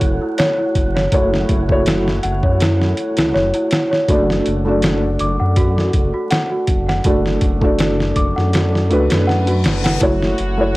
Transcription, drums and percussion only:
0.01 kick medium
0.01 closed hi-hat medium
0.38 snare loud
0.38 closed hi-hat medium
0.75 kick medium
0.75 closed hi-hat medium
0.97 snare soft
1.12 kick loud
1.12 closed hi-hat medium
1.34 snare soft
1.49 kick medium
1.49 closed hi-hat medium
1.69 kick medium
1.86 snare loud
1.86 closed hi-hat medium
2.08 snare soft
2.23 closed hi-hat medium
2.43 kick medium
2.60 snare loud
2.60 closed hi-hat medium
2.82 snare soft
2.97 closed hi-hat medium
3.17 snare loud
3.17 closed hi-hat medium
3.36 snare soft
3.54 closed hi-hat medium
3.71 snare loud
3.71 closed hi-hat medium
3.93 snare soft
4.08 kick loud
4.08 closed hi-hat medium
4.30 snare soft
4.46 closed hi-hat medium
4.82 snare loud
4.82 closed hi-hat medium
5.19 closed hi-hat medium
5.56 kick loud
5.56 closed hi-hat medium
5.78 snare soft
5.93 kick medium
5.93 closed hi-hat medium
6.31 snare loud
6.31 closed hi-hat medium
6.67 kick medium
6.67 closed hi-hat medium
6.89 snare soft
7.04 kick loud
7.04 closed hi-hat medium
7.26 snare soft
7.41 kick medium
7.41 closed hi-hat medium
7.62 kick medium
7.79 snare loud
7.79 closed hi-hat medium
8.00 snare soft
8.16 kick medium
8.16 closed hi-hat medium
8.38 snare soft
8.53 snare loud
8.53 closed hi-hat medium
8.75 snare soft
8.91 closed hi-hat medium
9.10 snare medium
9.10 closed hi-hat medium
9.29 snare soft
9.47 closed hi-hat medium
9.64 snare medium
9.64 closed hi-hat medium
9.84 snare loud
9.84 closed hi-hat medium
10.01 kick loud
10.01 closed hi-hat medium
10.22 snare soft
10.38 closed hi-hat medium

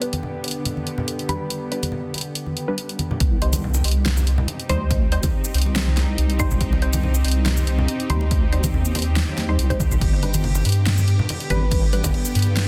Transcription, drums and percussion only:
0.02 closed hi-hat soft
0.13 closed hi-hat medium
0.13 high conga medium
0.23 low conga medium
0.44 closed hi-hat soft
0.48 closed hi-hat medium
0.51 closed hi-hat medium
0.65 closed hi-hat medium
0.65 low conga medium
0.77 high conga medium
0.87 closed hi-hat soft
0.98 low conga medium
1.08 closed hi-hat medium
1.19 closed hi-hat soft
1.29 closed hi-hat medium
1.29 high conga medium
1.50 closed hi-hat medium
1.72 closed hi-hat medium
1.83 closed hi-hat medium
1.83 high conga medium
1.92 low conga medium
2.14 closed hi-hat soft
2.14 muted conga soft
2.18 closed hi-hat medium
2.21 closed hi-hat medium
2.35 closed hi-hat medium
2.46 high conga medium
2.57 closed hi-hat soft
2.78 closed hi-hat medium
2.89 closed hi-hat soft
2.99 closed hi-hat medium
2.99 high conga medium
3.11 low conga medium
3.20 kick loud
3.20 closed hi-hat medium
3.42 closed hi-hat medium
3.42 muted conga medium
3.53 closed hi-hat medium
3.53 high conga loud
3.53 shaker medium
3.64 low conga medium
3.74 muted conga medium
3.74 shaker medium
3.84 closed hi-hat medium
3.84 open hi-hat medium
3.91 closed hi-hat medium
4.06 snare loud
4.06 closed hi-hat medium
4.06 low conga medium
4.17 muted conga medium
4.17 high conga medium
4.17 shaker medium
4.27 closed hi-hat medium
4.38 low conga loud
4.48 closed hi-hat medium
4.48 muted conga medium
4.60 closed hi-hat soft
4.69 closed hi-hat medium
4.69 high conga medium
4.91 kick loud
4.91 closed hi-hat medium
4.91 muted conga medium
5.12 closed hi-hat medium
5.23 kick medium
5.23 closed hi-hat medium
5.23 muted conga medium
5.23 high conga loud
5.23 shaker medium
5.45 shaker medium
5.54 closed hi-hat medium
5.54 open hi-hat medium
5.62 closed hi-hat medium
5.66 muted conga medium
5.76 snare loud
5.76 closed hi-hat medium
5.87 high conga medium
5.97 snare medium
5.97 closed hi-hat medium
5.97 muted conga medium
6.18 closed hi-hat medium
6.30 closed hi-hat soft
6.39 kick loud
6.39 closed hi-hat medium
6.39 muted conga medium
6.39 high conga medium
6.39 shaker medium
6.51 low conga medium
6.51 shaker medium
6.61 kick loud
6.61 closed hi-hat medium
6.73 muted conga medium
6.82 closed hi-hat medium
6.93 closed hi-hat medium
6.93 high conga loud
6.93 shaker medium
7.03 low conga medium
7.15 muted conga soft
7.15 shaker medium
7.25 closed hi-hat medium
7.25 open hi-hat medium
7.31 closed hi-hat medium
7.46 snare loud
7.46 closed hi-hat medium
7.46 muted conga medium
7.46 low conga medium
7.57 high conga medium
7.57 shaker medium
7.67 closed hi-hat medium
7.78 low conga medium
7.88 closed hi-hat medium
7.88 muted conga soft
8.00 closed hi-hat soft
8.10 closed hi-hat medium
8.10 high conga loud
8.21 muted conga medium
8.31 kick loud
8.31 closed hi-hat medium
8.53 closed hi-hat medium
8.63 kick medium
8.63 closed hi-hat medium
8.63 muted conga medium
8.63 high conga loud
8.63 shaker medium
8.74 low conga medium
8.85 shaker medium
8.95 closed hi-hat medium
8.95 open hi-hat medium
8.95 muted conga medium
9.02 closed hi-hat medium
9.16 snare loud
9.16 closed hi-hat medium
9.28 high conga medium
9.37 snare medium
9.37 closed hi-hat medium
9.37 muted conga soft
9.59 closed hi-hat medium
9.70 kick medium
9.70 closed hi-hat soft
9.70 muted conga medium
9.80 kick loud
9.80 closed hi-hat medium
9.80 high conga medium
9.80 shaker medium
9.91 low conga medium
9.91 shaker medium
10.01 kick loud
10.01 closed hi-hat medium
10.01 crash medium
10.23 closed hi-hat medium
10.23 muted conga soft
10.34 closed hi-hat medium
10.34 high conga medium
10.34 shaker medium
10.44 crash soft
10.44 low conga medium
10.55 muted conga medium
10.55 shaker medium
10.65 closed hi-hat medium
10.65 open hi-hat medium
10.72 closed hi-hat medium
10.86 snare loud
10.86 closed hi-hat medium
10.86 crash medium
10.86 low conga medium
10.98 muted conga soft
10.98 high conga medium
10.98 shaker medium
11.08 closed hi-hat medium
11.19 low conga medium
11.29 closed hi-hat medium
11.29 crash soft
11.29 muted conga medium
11.40 closed hi-hat soft
11.50 closed hi-hat medium
11.50 high conga loud
11.71 kick loud
11.71 closed hi-hat medium
11.71 crash medium
11.71 muted conga soft
11.93 closed hi-hat medium
12.04 kick medium
12.04 closed hi-hat medium
12.04 muted conga medium
12.04 high conga medium
12.04 shaker medium
12.14 crash soft
12.25 shaker medium
12.35 closed hi-hat medium
12.35 open hi-hat medium
12.42 closed hi-hat medium
12.47 muted conga soft
12.57 snare loud
12.57 closed hi-hat medium
12.57 crash medium

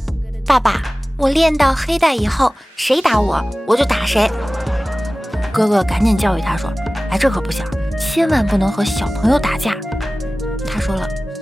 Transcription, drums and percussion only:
0.08 kick loud
0.08 closed hi-hat medium
0.46 closed hi-hat medium
0.65 closed hi-hat medium
0.75 kick medium
0.75 cross-stick medium
0.84 clap loud
0.84 closed hi-hat medium
1.03 closed hi-hat medium
1.23 closed hi-hat medium
1.42 closed hi-hat medium
1.48 closed hi-hat medium
1.55 closed hi-hat medium
1.61 kick loud
1.61 closed hi-hat medium
1.80 closed hi-hat soft
1.86 closed hi-hat medium
1.93 closed hi-hat medium
1.99 closed hi-hat medium
2.18 kick loud
2.18 closed hi-hat medium
2.28 kick loud
3.14 kick loud
3.14 closed hi-hat medium
3.52 closed hi-hat medium
3.71 closed hi-hat medium
3.81 kick medium
3.81 cross-stick medium
3.90 clap loud
3.90 closed hi-hat medium
4.09 closed hi-hat medium
4.28 closed hi-hat medium
4.48 closed hi-hat medium
4.54 closed hi-hat medium
4.60 closed hi-hat medium
4.67 kick loud
4.67 closed hi-hat medium
4.86 closed hi-hat medium
4.92 closed hi-hat medium
4.99 closed hi-hat soft
5.05 closed hi-hat medium
5.24 closed hi-hat medium
5.33 kick medium
5.33 cross-stick medium
5.43 clap loud
5.43 closed hi-hat medium
5.62 closed hi-hat medium
5.67 closed hi-hat medium
5.72 closed hi-hat medium
5.77 closed hi-hat medium
5.81 kick loud
5.81 closed hi-hat medium
5.91 kick loud
6.00 kick loud
6.00 open hi-hat medium
6.19 kick loud
6.19 closed hi-hat medium
6.58 closed hi-hat medium
6.77 closed hi-hat medium
6.86 kick medium
6.86 cross-stick medium
6.96 clap loud
6.96 closed hi-hat medium
7.15 closed hi-hat medium
7.34 closed hi-hat medium
7.53 closed hi-hat medium
7.60 closed hi-hat medium
7.66 closed hi-hat medium
7.72 kick loud
7.72 closed hi-hat medium
7.91 closed hi-hat soft
7.98 closed hi-hat medium
8.04 closed hi-hat medium
8.11 closed hi-hat medium
8.29 kick loud
8.29 closed hi-hat medium
8.39 kick loud
8.49 clap loud
8.49 closed hi-hat medium
8.68 closed hi-hat medium
8.74 closed hi-hat medium
8.81 closed hi-hat soft
8.87 kick loud
8.87 closed hi-hat medium
8.93 kick loud
8.93 closed hi-hat medium
9.00 closed hi-hat soft
9.06 kick medium
9.06 open hi-hat medium
9.25 kick loud
9.25 closed hi-hat medium
9.63 closed hi-hat medium
9.82 closed hi-hat medium
9.92 kick loud
9.92 cross-stick medium
10.02 clap loud
10.02 closed hi-hat medium
10.20 closed hi-hat medium
10.40 closed hi-hat medium
10.59 closed hi-hat medium
10.65 closed hi-hat medium
10.72 closed hi-hat medium
10.78 kick loud
10.78 closed hi-hat medium
10.97 closed hi-hat medium
11.04 closed hi-hat medium
11.10 closed hi-hat soft
11.16 closed hi-hat medium
11.35 closed hi-hat medium

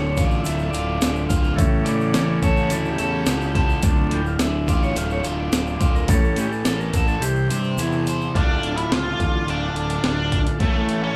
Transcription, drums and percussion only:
0.17 kick medium
0.17 closed hi-hat medium
0.17 shaker medium
0.31 shaker soft
0.45 closed hi-hat medium
0.45 shaker loud
0.59 shaker soft
0.73 closed hi-hat medium
0.73 shaker medium
1.01 snare loud
1.01 closed hi-hat medium
1.01 shaker loud
1.16 shaker soft
1.30 kick medium
1.30 closed hi-hat medium
1.30 shaker medium
1.44 shaker soft
1.58 kick loud
1.58 closed hi-hat medium
1.58 shaker loud
1.86 closed hi-hat medium
1.86 shaker medium
2.01 shaker soft
2.14 snare loud
2.14 closed hi-hat medium
2.14 shaker loud
2.43 kick medium
2.43 closed hi-hat medium
2.43 shaker medium
2.57 shaker soft
2.70 closed hi-hat medium
2.70 shaker loud
2.85 shaker soft
2.98 closed hi-hat medium
2.98 shaker medium
3.26 snare loud
3.26 closed hi-hat medium
3.26 shaker loud
3.41 shaker soft
3.55 kick medium
3.55 snare soft
3.55 closed hi-hat medium
3.69 shaker soft
3.83 kick loud
3.83 closed hi-hat medium
3.83 shaker medium
4.11 closed hi-hat medium
4.26 shaker soft
4.39 snare loud
4.39 closed hi-hat medium
4.39 shaker medium
4.68 kick medium
4.68 closed hi-hat medium
4.68 shaker medium
4.83 shaker soft
4.96 closed hi-hat medium
4.96 shaker loud
5.10 shaker soft
5.24 closed hi-hat medium
5.24 shaker medium
5.53 snare loud
5.53 closed hi-hat medium
5.53 shaker loud
5.67 shaker soft
5.81 kick medium
5.81 closed hi-hat medium
5.81 shaker medium
5.96 shaker soft
6.08 kick loud
6.08 closed hi-hat medium
6.08 shaker loud
6.24 shaker soft
6.36 closed hi-hat medium
6.36 shaker medium
6.52 shaker soft
6.65 snare loud
6.65 closed hi-hat medium
6.65 shaker loud
6.81 shaker soft
6.93 kick medium
6.93 closed hi-hat medium
6.93 shaker medium
7.08 shaker soft
7.22 closed hi-hat medium
7.22 shaker loud
7.50 closed hi-hat medium
7.50 shaker medium
7.64 shaker soft
7.78 closed hi-hat medium
7.78 shaker loud
7.92 shaker soft
8.07 closed hi-hat medium
8.07 shaker medium
8.21 shaker soft
8.35 kick loud
8.35 closed hi-hat medium
8.63 closed hi-hat medium
8.78 closed hi-hat medium
8.92 snare loud
8.92 closed hi-hat medium
9.20 kick medium
9.20 closed hi-hat medium
9.48 closed hi-hat medium
9.76 closed hi-hat medium
9.90 closed hi-hat medium
10.04 snare loud
10.04 closed hi-hat medium
10.32 kick medium
10.32 closed hi-hat medium
10.47 closed hi-hat medium
10.60 kick loud
10.60 closed hi-hat medium
10.89 closed hi-hat medium

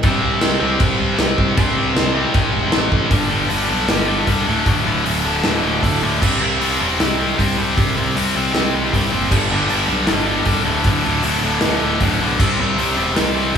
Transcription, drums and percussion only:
0.03 kick loud
0.03 crash medium
0.41 snare loud
0.41 crash medium
0.80 kick loud
0.80 crash medium
1.18 snare loud
1.18 crash medium
1.38 kick medium
1.57 kick loud
1.57 crash medium
1.96 snare loud
1.96 crash medium
2.34 kick loud
2.34 crash medium
2.72 snare loud
2.72 crash medium
2.92 kick medium
3.11 kick loud
3.11 open hi-hat medium
3.50 open hi-hat medium
3.88 snare loud
3.88 open hi-hat medium
4.27 kick medium
4.27 open hi-hat medium
4.66 kick loud
4.66 open hi-hat medium
5.06 open hi-hat medium
5.43 snare loud
5.43 open hi-hat medium
5.83 kick medium
5.83 open hi-hat medium
6.22 kick loud
6.22 crash medium
6.61 open hi-hat medium
7.00 snare loud
7.00 open hi-hat medium
7.39 kick medium
7.39 open hi-hat medium
7.77 kick loud
7.77 open hi-hat medium
8.17 open hi-hat medium
8.54 snare loud
8.54 open hi-hat medium
8.93 kick medium
8.93 open hi-hat medium
9.31 kick loud
9.31 crash loud
9.69 open hi-hat medium
10.07 snare loud
10.07 open hi-hat medium
10.45 kick medium
10.45 open hi-hat medium
10.84 kick loud
10.84 open hi-hat medium
11.23 open hi-hat medium
11.61 snare loud
11.61 open hi-hat medium
12.00 kick medium
12.00 open hi-hat medium
12.40 kick loud
12.40 crash loud
12.79 open hi-hat medium
13.16 snare loud
13.16 open hi-hat medium

